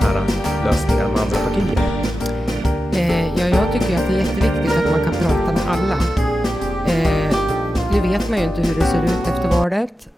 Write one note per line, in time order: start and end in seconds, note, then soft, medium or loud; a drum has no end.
0.00 0.39 G1 loud
0.00 0.68 G2 medium
0.00 1.74 D3 medium
0.00 1.73 G3 medium
0.00 1.30 A#3 medium
0.00 0.30 A#3 medium
0.00 1.74 A#3 soft
0.00 1.30 D4 medium
0.00 0.31 D4 medium
0.00 1.33 G4 loud
0.00 1.73 G4 medium
0.00 0.31 G4 medium
0.00 0.31 A#4 medium
0.00 kick loud
0.00 closed hi-hat loud
0.00 tambourine medium
0.28 snare loud
0.28 closed hi-hat medium
0.28 tambourine medium
0.44 0.90 D2 medium
0.44 0.74 A#3 medium
0.44 0.75 D4 medium
0.44 0.75 G4 medium
0.44 0.75 A#4 loud
0.44 clap medium
0.44 closed hi-hat medium
0.44 tambourine medium
0.72 kick medium
0.72 snare medium
0.72 closed hi-hat medium
0.72 tambourine soft
0.88 1.35 A#1 loud
0.88 1.18 A#3 medium
0.88 1.18 D4 medium
0.88 1.19 G4 medium
0.88 1.19 A#4 medium
0.88 kick loud
0.88 closed hi-hat medium
0.88 tambourine medium
1.16 snare loud
1.16 closed hi-hat medium
1.16 tambourine soft
1.32 1.71 F1 medium
1.32 1.62 A#3 medium
1.32 1.62 D4 medium
1.32 1.62 G4 medium
1.32 1.63 A4 loud
1.32 snare medium
1.32 clap loud
1.32 tambourine loud
1.60 mid tom medium
1.60 tambourine medium
1.69 floor tom medium
1.76 2.04 G1 loud
1.76 2.44 G2 medium
1.76 2.09 D3 soft
1.76 2.09 G3 soft
1.76 2.06 A#3 medium
1.76 2.09 A#3 soft
1.76 2.07 D4 medium
1.76 2.07 G4 medium
1.76 2.07 A#4 loud
1.76 kick medium
1.76 crash medium
2.03 2.19 A1 medium
2.03 snare medium
2.03 closed hi-hat medium
2.20 2.58 A#1 medium
2.20 2.50 A#3 medium
2.20 2.50 D4 medium
2.20 2.51 G4 medium
2.20 2.51 A#4 medium
2.20 closed hi-hat medium
2.48 2.63 D3 medium
2.48 2.64 G3 soft
2.48 2.63 A#3 medium
2.48 snare medium
2.48 closed hi-hat medium
2.64 3.11 D2 medium
2.64 2.94 A#3 medium
2.64 2.94 D4 medium
2.64 2.94 G4 medium
2.64 2.95 A#4 medium
2.64 kick loud
2.64 closed hi-hat medium
2.92 snare medium
2.92 closed hi-hat medium
3.08 3.47 F1 medium
3.08 3.38 A#3 medium
3.08 3.38 D4 medium
3.08 3.39 G4 medium
3.08 3.39 A4 medium
3.08 closed hi-hat medium
3.36 snare loud
3.36 closed hi-hat medium
3.51 3.81 G1 loud
3.51 4.20 G2 medium
3.51 5.24 D3 soft
3.51 5.24 G3 soft
3.51 3.82 A#3 medium
3.51 5.25 A#3 medium
3.51 3.82 D4 medium
3.51 3.82 G4 medium
3.51 3.83 A4 loud
3.51 kick loud
3.51 closed hi-hat loud
3.80 3.95 A#1 medium
3.80 snare loud
3.80 closed hi-hat medium
3.96 4.34 C2 medium
3.96 4.26 A#3 medium
3.96 4.26 D4 medium
3.96 4.27 G4 medium
3.96 4.27 C5 medium
3.96 closed hi-hat medium
4.24 snare medium
4.24 closed hi-hat medium
4.40 4.79 D2 medium
4.40 4.70 A#3 medium
4.40 4.70 D4 medium
4.40 4.71 G4 medium
4.40 4.71 C5 medium
4.40 kick loud
4.40 closed hi-hat medium
4.67 5.25 D4 medium
4.67 5.25 G4 medium
4.67 5.14 A#4 medium
4.67 5.09 A#4 medium
4.67 snare loud
4.67 closed hi-hat medium
4.84 5.08 D2 medium
4.84 5.14 A#3 medium
4.84 5.15 D4 medium
4.84 5.15 G4 medium
4.84 5.15 A4 medium
4.84 snare medium
5.11 5.26 F2 medium
5.11 5.28 F4 medium
5.11 5.31 F4 medium
5.11 snare medium
5.21 snare medium
5.28 5.67 G1 loud
5.28 5.95 G2 medium
5.28 5.44 A#3 loud
5.28 6.13 A#3 medium
5.28 5.73 D4 medium
5.28 5.44 F4 medium
5.28 5.73 G4 medium
5.28 5.45 G4 medium
5.28 5.75 G4 medium
5.28 5.45 A4 medium
5.28 kick loud
5.28 closed hi-hat medium
5.55 5.65 A#3 medium
5.55 5.66 F4 medium
5.55 5.66 G4 medium
5.55 5.66 C5 medium
5.55 snare loud
5.55 closed hi-hat medium
5.72 6.11 C2 medium
5.72 6.02 A#3 medium
5.72 6.14 D4 medium
5.72 6.02 F4 medium
5.72 6.14 F4 medium
5.72 6.02 G4 medium
5.72 6.03 A4 medium
5.72 6.14 A4 medium
5.72 6.17 A4 medium
5.72 closed hi-hat medium
6.00 kick medium
6.00 snare medium
6.00 closed hi-hat medium
6.16 6.54 A#1 medium
6.16 6.83 A#2 medium
6.16 6.46 C4 medium
6.16 6.43 C4 medium
6.16 6.46 D4 medium
6.16 6.43 D4 medium
6.16 6.47 G4 medium
6.16 6.47 G#4 medium
6.16 6.44 G#4 medium
6.16 6.47 G#4 medium
6.16 kick loud
6.16 closed hi-hat medium
6.44 7.01 C4 medium
6.44 7.01 D4 medium
6.44 6.88 G4 medium
6.44 6.90 G4 medium
6.44 snare medium
6.44 closed hi-hat medium
6.60 6.99 F1 medium
6.60 6.90 C4 medium
6.60 6.90 D4 medium
6.60 6.90 G4 medium
6.60 6.91 G#4 medium
6.60 closed hi-hat medium
6.87 7.05 F4 medium
6.87 7.07 F4 medium
6.87 snare loud
6.87 closed hi-hat medium
7.04 7.49 G1 loud
7.04 7.72 G2 medium
7.04 7.30 A#3 medium
7.04 7.30 D4 medium
7.04 7.20 D4 medium
7.04 7.21 D#4 medium
7.04 7.21 F4 medium
7.04 7.30 G4 medium
7.04 7.21 G4 loud
7.04 7.32 G4 medium
7.04 kick loud
7.04 closed hi-hat medium
7.31 7.74 A#3 medium
7.31 7.74 D4 medium
7.31 7.42 D4 medium
7.31 7.42 D#4 medium
7.31 7.42 F4 medium
7.31 7.72 G4 medium
7.31 7.80 G4 loud
7.31 7.42 A#4 medium
7.31 snare loud
7.31 closed hi-hat medium
7.48 7.87 A#1 medium
7.48 7.78 D4 medium
7.48 7.78 D#4 medium
7.48 7.79 F4 medium
7.48 7.79 A4 medium
7.48 closed hi-hat medium
7.75 8.60 A#3 medium
7.75 8.59 D4 medium
7.75 8.20 F4 medium
7.75 8.21 F4 medium
7.75 kick medium
7.75 snare medium
7.75 closed hi-hat medium
7.93 8.30 A1 medium
7.93 8.22 D4 medium
7.93 8.23 D#4 medium
7.93 8.23 F4 medium
7.93 8.23 G4 medium
7.93 kick loud
7.93 closed hi-hat medium
8.20 snare loud
8.20 closed hi-hat medium
8.36 8.75 G1 medium
8.36 8.66 D4 medium
8.36 8.66 D#4 medium
8.36 8.67 F4 medium
8.36 8.67 G4 medium
8.36 closed hi-hat medium
8.63 8.80 G4 medium
8.63 snare loud
8.63 closed hi-hat medium
8.80 9.18 A1 loud
8.80 9.47 A2 medium
8.80 8.96 B3 medium
8.80 9.64 B3 medium
8.80 8.96 C#4 medium
8.80 9.64 C#4 medium
8.80 8.96 F#4 medium
8.80 9.52 F#4 medium
8.80 9.26 F#4 medium
8.80 8.97 G4 loud
8.80 kick loud
8.80 closed hi-hat medium
9.07 9.18 B3 medium
9.07 9.18 C#4 medium
9.07 9.18 F#4 medium
9.07 9.18 A4 medium
9.07 snare medium
9.07 closed hi-hat medium
9.24 9.62 B1 medium
9.24 9.54 B3 medium
9.24 9.55 C#4 medium
9.24 9.55 F#4 medium
9.24 9.55 G4 medium
9.24 9.64 C#5 medium
9.24 closed hi-hat medium
9.51 9.64 E4 medium
9.51 kick medium
9.51 snare medium
9.51 closed hi-hat medium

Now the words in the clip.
här lösningarna med andra partier? Eh, ja, jag tycker ju att det är jätteviktigt att man kan prata med alla. Eh, nu vet man ju inte hur det ser ut efter valet,